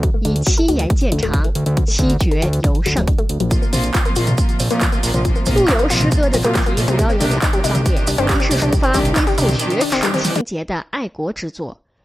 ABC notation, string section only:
X:1
M:4/4
L:1/16
Q:1/4=138
K:Bb
V:1 name="String section" clef=bass
z16 | z16 | [C,F,B,F]2 [C,F,B,F]2 [C,F,B,F] [C,F,B,F] [C,F,B,F]2 [C,F,B,F]2 z [C,F,B,F]2 [C,F,B,F] [C,F,B,F] [C,F,B,F] | [C,F,B,F]2 [C,F,B,F]2 [C,F,B,F] [C,F,B,F] [C,F,B,F]2 [C,F,B,F]2 z [C,F,B,F]2 [C,F,B,F] [C,F,B,F] [C,F,B,F] |
[C,E,DG]2 [C,E,DG]2 [C,E,DG] [C,E,DG] [C,E,DG]2 [C,E,DG]2 z [C,E,DG]2 [C,E,DG] [C,E,DG] [C,E,DG] | [C,E,DG]2 [C,E,DG]2 [C,E,DG] [C,E,DG] [C,E,DG]2 [C,E,DG]2 z [C,E,DG]2 [C,E,DG] [C,E,DG] [C,E,DG] |]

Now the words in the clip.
以七言见长，七绝尤胜。陆游诗歌的主题主要有两个方面：一是抒发恢复雪耻情节的爱国之作，